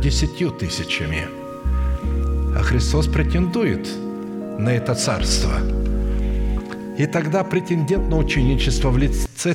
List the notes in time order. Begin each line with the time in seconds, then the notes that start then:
Already playing: B1 B3 C#4 D#4 F#4 A#4 C#5 A#5 D#6
1.64 C2
2.02 C#2 G#3 B3 D#4 F4 F5 A#5
2.07 A#4
3.60 F#3 G#3 C#4 E4 F#4 A#4 G#5 E6
3.64 A#4
4.41 D#5
4.64 E5
4.80 D#5
5.03 C#5
5.18 G#1 G#3 B3 D#4 F#4 F#5 G#5 A#5
5.22 A#4
7.94 F#1 G#3 C#4 E4 F#4 G#4 E5 A#5
7.98 A#4
8.36 F#1